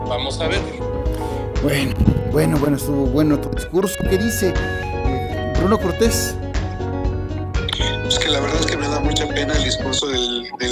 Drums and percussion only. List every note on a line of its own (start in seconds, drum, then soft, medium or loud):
0.06 closed hi-hat medium
0.31 closed hi-hat medium
0.44 closed hi-hat soft
0.56 kick medium
0.56 snare loud
0.56 clap medium
0.56 closed hi-hat medium
0.81 closed hi-hat medium
0.81 floor tom medium
1.06 kick loud
1.06 closed hi-hat medium
1.30 closed hi-hat medium
1.56 kick loud
1.56 snare medium
1.56 clap medium
1.56 closed hi-hat medium
1.69 closed hi-hat medium
1.81 closed hi-hat medium
1.81 floor tom medium
2.06 kick medium
2.06 closed hi-hat medium
2.31 closed hi-hat medium
2.56 kick medium
2.56 snare loud
2.56 clap medium
2.56 closed hi-hat medium
2.81 closed hi-hat medium
2.81 floor tom medium
2.94 snare soft
3.06 kick loud
3.06 closed hi-hat medium
3.31 closed hi-hat medium
3.56 kick medium
3.56 crash medium
4.05 kick loud
4.05 crash medium
4.30 hi-hat pedal medium
4.30 open hi-hat medium
4.55 kick loud
4.55 snare loud
4.55 clap medium
4.55 hi-hat pedal medium
4.55 open hi-hat medium
4.80 floor tom medium
4.80 hi-hat pedal medium
4.80 open hi-hat medium
4.93 snare soft
5.05 kick loud
5.05 hi-hat pedal medium
5.05 open hi-hat medium
5.29 hi-hat pedal medium
5.29 open hi-hat medium
5.55 kick loud
5.55 snare loud
5.55 clap medium
5.55 hi-hat pedal medium
5.55 open hi-hat medium
5.67 open hi-hat medium
5.80 floor tom medium
5.80 hi-hat pedal medium
5.80 open hi-hat medium
5.92 floor tom medium
5.92 hi-hat pedal medium
6.05 kick loud
6.05 hi-hat pedal medium
6.05 open hi-hat medium
6.18 open hi-hat soft
6.30 hi-hat pedal medium
6.30 open hi-hat medium
6.42 hi-hat pedal medium
6.54 kick loud
6.54 snare loud
6.54 clap medium
6.54 hi-hat pedal medium
6.54 open hi-hat medium
6.79 floor tom medium
6.79 hi-hat pedal medium
6.79 open hi-hat medium
7.04 kick loud
7.04 hi-hat pedal medium
7.04 open hi-hat medium
7.29 hi-hat pedal medium
7.29 open hi-hat medium
7.54 kick loud
7.54 snare loud
7.54 clap medium
7.54 hi-hat pedal medium
7.54 open hi-hat medium
7.67 open hi-hat medium
7.79 kick loud
7.79 floor tom medium
7.79 hi-hat pedal medium
7.79 open hi-hat medium
7.92 hi-hat pedal medium
8.04 hi-hat pedal medium
8.04 open hi-hat loud
8.17 open hi-hat soft
8.29 hi-hat pedal medium
8.29 open hi-hat medium
8.42 hi-hat pedal medium
8.54 kick loud
8.54 snare loud
8.54 clap medium
8.54 hi-hat pedal medium
8.54 open hi-hat medium
8.79 floor tom medium
8.79 hi-hat pedal medium
8.79 open hi-hat medium
8.91 snare soft
9.03 kick loud
9.03 hi-hat pedal medium
9.03 open hi-hat medium
9.28 hi-hat pedal medium
9.28 open hi-hat medium
9.53 kick loud
9.53 snare loud
9.53 clap medium
9.53 hi-hat pedal medium
9.53 open hi-hat loud
9.66 open hi-hat medium
9.79 floor tom medium
9.79 hi-hat pedal medium
9.79 open hi-hat medium
9.91 hi-hat pedal medium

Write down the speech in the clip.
Vamos a ver. Bueno, bueno, bueno, estuvo bueno tu discurso. ¿Qué dice eh, Bruno Cortés? Pues que la verdad es que me da mucha pena el discurso del,